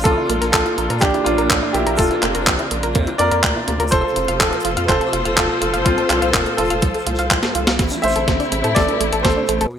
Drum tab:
HH |x-xxxxxxxxxxx-xx|xxxxxxxxxxxxx-xx|x-xxxxxxxxxxx-xx|xxxxxxxxxxxxxxxx|
CP |----x---x---x---|--x-x-------x---|----x---x---x---|--x-x-------x---|
SD |----------------|----------------|----------------|-------------o-o|
BD |o---o---o---o---|o---o---o---o---|o---o---o---o---|o---o---o---o---|

HH |x-xxxxxxxxxxx-xx|
CP |----------------|
SD |o---o---o---o---|
BD |o---o---o---o---|